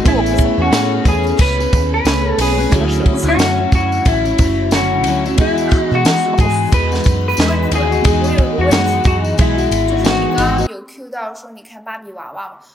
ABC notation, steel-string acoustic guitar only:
X:1
M:4/4
L:1/16
Q:"Swing 16ths" 1/4=90
K:E
V:1 name="Steel-string acoustic guitar"
[A,CGB]3 [CGB] [A,CGB]2 [A,CGB]2 [A,CGB] [CGB]3 [A,CGB]2 [A,CGB] [CGB] | [=D,F,CE]3 [F,CE] [D,F,CE] [F,CE] [D,F,CE]2 [D,F,CE] [F,CE]3 [D,F,CE]2 [D,F,CE] [F,CE] | [E,G,F]3 [G,DF] [E,G,DF] [G,DF] [E,G,DF]2 [E,G,DF] [G,DF]3 [E,G,DF]2 [E,G,DF] [G,DF] | [E,G,DF]3 [G,DF] [E,G,DF]2 [E,G,DF]2 [E,G,DF] [G,F]2 [G,DF] [E,G,DF]2 [E,G,DF] [G,DF] |]